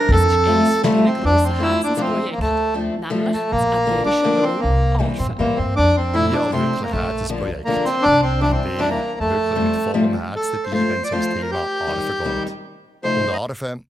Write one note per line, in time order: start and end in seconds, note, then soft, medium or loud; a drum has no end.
0.00 0.10 D4 medium
0.00 0.11 A#4 medium
0.09 0.58 F2 medium
0.09 0.82 C4 medium
0.09 0.82 A4 medium
0.09 kick medium
0.09 closed hi-hat soft
0.47 0.66 G3 soft
0.47 0.66 A3 soft
0.47 0.66 C4 soft
0.47 0.67 F4 medium
0.47 closed hi-hat soft
0.83 1.04 G3 medium
0.83 1.04 A3 medium
0.83 1.05 A3 medium
0.83 1.04 C4 medium
0.83 1.04 F4 medium
0.83 snare medium
0.83 closed hi-hat soft
1.06 1.25 C4 medium
1.24 1.73 F2 medium
1.24 1.44 D4 medium
1.44 1.63 C4 medium
1.59 1.79 F3 soft
1.59 1.79 A3 soft
1.59 1.80 C4 soft
1.59 1.82 E4 medium
1.59 1.79 F4 soft
1.84 2.02 D4 medium
1.97 2.17 F3 medium
1.97 2.17 A3 soft
1.97 2.18 C4 medium
1.97 2.18 F4 soft
2.01 2.29 C4 medium
2.32 2.39 A#3 medium
2.38 2.87 D2 medium
2.38 2.74 A3 medium
2.74 2.94 F3 soft
2.74 2.94 A3 soft
2.74 2.93 C4 soft
2.74 2.94 D4 medium
3.10 3.30 F3 medium
3.10 3.30 A3 soft
3.10 3.31 C4 medium
3.10 3.31 D4 medium
3.33 3.51 A3 medium
3.51 4.00 A#1 medium
3.51 4.03 A#3 medium
3.86 4.06 D3 medium
3.86 4.06 F3 soft
3.86 4.06 A#3 soft
3.86 4.06 D4 soft
4.06 4.45 D4 medium
4.24 4.44 D3 medium
4.24 4.44 F3 medium
4.24 4.44 A#3 medium
4.24 4.44 D4 medium
4.42 4.60 C4 medium
4.60 5.00 C2 medium
4.60 4.96 A#3 medium
4.99 5.19 E3 soft
4.99 5.19 G3 soft
4.99 5.20 A#3 soft
4.99 5.19 C4 soft
5.19 5.37 A#2 medium
5.19 5.27 C4 medium
5.39 5.56 A2 medium
5.39 5.58 E3 soft
5.39 5.58 G3 soft
5.39 5.58 A#3 medium
5.39 5.58 A#3 soft
5.39 5.58 C4 medium
5.56 5.75 G2 medium
5.56 5.74 C4 medium
5.76 6.27 F2 medium
5.76 5.96 D4 loud
5.97 6.16 C4 medium
6.13 6.34 C3 soft
6.13 6.33 F3 soft
6.13 6.33 A3 soft
6.13 6.34 C4 soft
6.13 6.34 E4 medium
6.33 6.51 D4 medium
6.52 6.72 C3 medium
6.52 6.72 F3 soft
6.52 6.72 A3 medium
6.52 6.82 C4 medium
6.52 6.73 C4 medium
6.83 6.92 A#3 medium
6.92 7.42 A#1 medium
6.92 7.26 A3 medium
7.29 7.48 D3 soft
7.29 7.48 F3 soft
7.29 7.48 A#3 medium
7.29 7.49 D4 soft
7.65 7.86 D3 soft
7.65 7.86 F3 soft
7.65 7.85 A#3 medium
7.65 7.86 A#3 soft
7.65 7.86 D4 medium
7.85 8.04 C4 medium
8.02 8.54 C2 medium
8.02 8.21 D4 loud
8.23 8.40 C4 medium
8.41 8.60 E3 soft
8.41 8.61 G3 soft
8.41 8.60 C4 soft
8.41 8.52 D4 medium
8.41 8.61 D4 soft
8.52 8.81 C4 medium
8.79 8.99 E3 medium
8.79 8.98 G3 soft
8.79 8.99 C4 soft
8.79 8.90 D4 medium
8.79 8.99 D4 medium
8.90 9.19 A#3 medium
9.20 9.69 F2 medium
9.20 9.92 A3 medium
9.55 9.75 F3 soft
9.55 9.76 G3 soft
9.55 9.75 A3 soft
9.55 9.76 C4 medium
9.94 10.14 F3 medium
9.94 10.14 G3 medium
9.94 10.14 A3 medium
9.94 10.14 C4 medium
10.36 10.65 A4 medium
10.64 10.73 C5 medium
10.71 10.92 F3 soft
10.71 10.91 A3 soft
10.71 10.92 C4 soft
10.71 10.92 F4 soft
10.71 11.03 C5 medium
11.04 11.13 D5 medium
11.12 11.31 F3 medium
11.12 11.31 A3 soft
11.12 11.32 C4 soft
11.12 11.32 F4 medium
11.12 11.42 C5 medium
11.42 11.51 A#4 soft
11.51 12.43 G4 medium
11.87 12.08 D#3 soft
11.87 12.08 G3 soft
11.87 12.07 C4 soft
11.87 12.07 D#4 soft
12.25 12.45 D#3 medium
12.25 12.46 G3 soft
12.25 12.46 C4 medium
12.25 12.46 D#4 medium
13.03 13.23 C3 soft
13.03 13.23 F3 soft
13.03 13.23 A3 soft
13.03 13.23 C4 soft
13.03 13.23 D#4 soft
13.03 13.34 C5 medium
13.33 13.38 D#5 medium